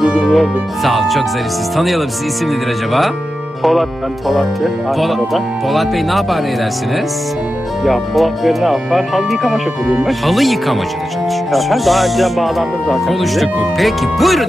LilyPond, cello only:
\new Staff \with { instrumentName = "Cello" } { \clef bass \time 3/4 \key bes \major \tempo 4 = 87 g,4 ees,4 f,4 | bes,4 d4 c4 | \key g \minor g,8 bes,8 a,8 bes,8 a,8 g,8 | a,8 c8 d8 bes,8 g,8 a,8 |
bes,8 c8 ees8 d8 c8 bes,8 | c8 ees8 f8 d8 bes,8 bes8 | \key c \dorian ees,8 f,8 g,8 f,8 e,8 e8 | }